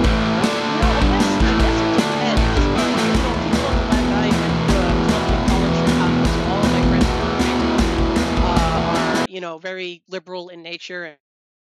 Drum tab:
CC |x-x-x-x-|x-x-x---|--------|--------|
SD |--o---o-|--o---oo|o-o-o-o-|o-o-o-o-|
FT |--------|--------|oooooooo|oooooooo|
BD |o---oo-o|o---oo--|o--oo---|oo-oo---|

CC |--------|--------|
SD |o-o-o-o-|o-o-o-oo|
FT |oooooooo|oooooo--|
BD |o--oo---|oo-oo---|